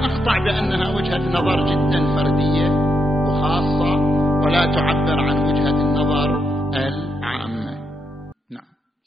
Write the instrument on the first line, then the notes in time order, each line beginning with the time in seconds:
pipe organ
Already playing: D1 D2 A4
0.10 A3
0.35 F#4
0.59 C4
0.85 A3
1.13 C4
1.38 G1 G2 D3 B3 D4 G4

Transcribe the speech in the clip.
أقطع بأنها وجهة نظر جدا فردية وخاصة ولا تعبر عن وجهة النظر العامة.